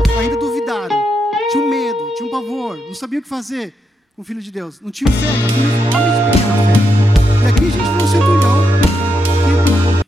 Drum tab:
CC |x-----------|x-----------|
RD |------------|-xxxxxxxxxxx|
SD |------------|---o-----o--|
BD |o-----------|o----oo-----|